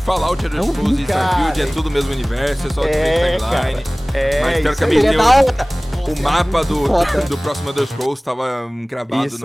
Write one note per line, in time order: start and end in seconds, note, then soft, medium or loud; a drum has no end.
0.05 0.09 C3 medium
0.05 snare soft
0.05 closed hi-hat medium
0.16 0.26 F1 loud
0.16 0.26 F2 medium
0.16 open hi-hat loud
0.16 ride medium
0.16 tambourine medium
0.28 0.47 F1 medium
0.28 closed hi-hat medium
0.39 0.46 A#2 medium
0.39 kick loud
0.39 snare loud
0.39 closed hi-hat medium
0.39 ride medium
0.39 tambourine medium
0.52 0.58 A#2 medium
0.52 closed hi-hat medium
0.62 0.81 F1 medium
0.62 open hi-hat loud
0.62 ride medium
0.62 tambourine medium
0.75 0.81 F3 medium
0.75 closed hi-hat medium
0.85 0.99 F2 medium
0.85 kick loud
0.85 closed hi-hat medium
0.85 ride medium
0.85 tambourine medium
0.98 1.10 C3 medium
0.98 closed hi-hat medium
1.09 1.15 F2 medium
1.09 1.27 F2 loud
1.09 open hi-hat loud
1.09 ride medium
1.09 tambourine medium
1.21 1.27 F3 medium
1.21 snare medium
1.21 closed hi-hat medium
1.31 1.45 G#3 medium
1.31 kick loud
1.31 snare loud
1.31 closed hi-hat medium
1.31 open hi-hat medium
1.31 ride medium
1.44 1.50 C3 medium
1.44 closed hi-hat medium
1.55 1.73 G1 loud
1.55 open hi-hat loud
1.55 ride medium
1.55 tambourine medium
1.67 1.73 E2 medium
1.67 snare medium
1.67 closed hi-hat soft
1.72 closed hi-hat medium
1.78 1.91 F2 medium
1.78 kick loud
1.78 closed hi-hat medium
1.78 ride medium
1.78 tambourine medium
1.90 1.94 C3 medium
1.90 snare soft
1.90 closed hi-hat soft
2.01 2.11 F1 loud
2.01 2.11 F2 medium
2.01 open hi-hat loud
2.01 ride medium
2.01 tambourine medium
2.13 2.31 F1 medium
2.13 closed hi-hat medium
2.24 2.31 A#2 medium
2.24 kick loud
2.24 snare loud
2.24 closed hi-hat medium
2.24 ride medium
2.24 tambourine medium
2.36 2.42 A#2 medium
2.36 closed hi-hat medium
2.47 2.66 F1 medium
2.47 open hi-hat loud
2.47 ride medium
2.47 tambourine medium
2.59 2.65 F3 medium
2.59 closed hi-hat soft
2.70 2.84 F2 medium
2.70 kick loud
2.70 closed hi-hat medium
2.70 ride medium
2.70 tambourine loud
2.82 2.86 C3 medium
2.82 closed hi-hat medium
2.92 3.12 F1 loud
2.92 3.03 F2 medium
2.92 open hi-hat loud
2.92 ride medium
2.92 tambourine medium
3.05 closed hi-hat medium
3.16 3.23 A#2 medium
3.16 kick loud
3.16 snare loud
3.16 closed hi-hat medium
3.16 ride medium
3.16 tambourine loud
3.29 3.35 A#2 medium
3.29 closed hi-hat medium
3.39 3.58 C2 loud
3.39 open hi-hat loud
3.39 ride medium
3.39 tambourine medium
3.52 3.58 F3 medium
3.52 closed hi-hat soft
3.57 closed hi-hat medium
3.62 3.76 F2 medium
3.62 kick loud
3.62 closed hi-hat medium
3.62 ride medium
3.62 tambourine medium
3.75 3.78 C3 medium
3.75 snare soft
3.75 closed hi-hat soft
3.85 3.95 F1 loud
3.85 3.96 F2 medium
3.85 open hi-hat loud
3.85 ride medium
3.85 tambourine medium
3.98 4.16 F1 medium
3.98 closed hi-hat medium
4.09 4.15 A#2 medium
4.09 kick loud
4.09 snare loud
4.09 closed hi-hat medium
4.09 ride medium
4.09 tambourine medium
4.21 4.27 A#2 medium
4.21 closed hi-hat medium
4.32 4.50 F1 medium
4.32 open hi-hat loud
4.32 ride medium
4.32 tambourine medium
4.44 4.50 F3 medium
4.44 closed hi-hat medium
4.55 4.69 F2 medium
4.55 kick loud
4.55 closed hi-hat medium
4.55 ride medium
4.55 tambourine medium
4.67 4.71 C3 medium
4.67 closed hi-hat medium
4.78 4.96 F2 loud
4.78 4.88 F2 medium
4.78 open hi-hat loud
4.78 ride medium
4.78 tambourine medium
4.90 snare medium
4.90 closed hi-hat medium
5.01 5.08 A#2 medium
5.01 kick loud
5.01 snare loud
5.01 closed hi-hat medium
5.01 open hi-hat medium
5.01 ride medium
5.13 5.19 A#2 medium
5.13 closed hi-hat medium
5.24 5.43 C2 loud
5.24 open hi-hat loud
5.24 ride medium
5.24 tambourine medium
5.36 5.42 F3 medium
5.36 snare medium
5.36 closed hi-hat soft
5.42 closed hi-hat medium
5.47 5.61 F2 medium
5.47 kick loud
5.47 closed hi-hat medium
5.47 ride medium
5.47 tambourine medium
5.59 5.63 C3 medium
5.59 snare soft
5.59 closed hi-hat medium
5.70 5.80 F1 loud
5.70 5.80 F2 medium
5.70 open hi-hat loud
5.70 ride medium
5.70 tambourine medium
5.82 6.00 F1 medium
5.82 closed hi-hat medium
5.93 6.00 A#2 medium
5.93 kick loud
5.93 snare loud
5.93 closed hi-hat medium
5.93 ride medium
5.93 tambourine medium
6.06 6.12 A#2 medium
6.06 closed hi-hat medium
6.16 6.35 F1 medium
6.16 open hi-hat loud
6.16 ride medium
6.16 tambourine medium
6.29 6.35 F3 medium
6.29 closed hi-hat medium
6.39 6.53 F2 medium
6.39 kick loud
6.39 closed hi-hat medium
6.39 ride medium
6.39 tambourine medium
6.52 6.55 C3 medium
6.52 closed hi-hat medium
6.62 6.81 F1 medium
6.62 6.73 F2 medium
6.62 open hi-hat loud
6.62 ride medium
6.62 tambourine medium
6.75 closed hi-hat medium
6.85 6.92 A#2 medium
6.85 kick loud
6.85 snare loud
6.85 closed hi-hat medium
6.85 ride medium
6.85 tambourine medium
6.98 7.04 A#2 medium
6.98 closed hi-hat medium
7.09 7.27 C2 loud
7.09 open hi-hat loud
7.09 ride medium
7.09 tambourine medium
7.21 7.27 F3 medium
7.21 closed hi-hat soft
7.26 closed hi-hat medium
7.32 7.45 F2 medium
7.32 closed hi-hat medium
7.32 ride medium
7.32 tambourine medium
7.43 7.47 C3 medium
7.43 snare soft
7.43 closed hi-hat medium
7.54 7.65 F2 medium
7.54 open hi-hat loud
7.54 ride medium
7.54 tambourine medium
7.67 closed hi-hat medium
7.78 7.85 A#2 medium
7.78 snare loud
7.78 closed hi-hat medium
7.78 ride medium
7.78 tambourine medium
7.90 7.96 A#2 medium
7.90 closed hi-hat medium
8.01 snare medium
8.01 open hi-hat loud
8.01 ride medium
8.01 tambourine medium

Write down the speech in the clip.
Fallout, Elder Scrolls e Starfield cara. é tudo o mesmo universo, é só É, diferente timeline. É, Mas, teoricamente, tem o-. Nossa, o é mapa do, foda. do próximo Elder Scrolls tava gravado Isso.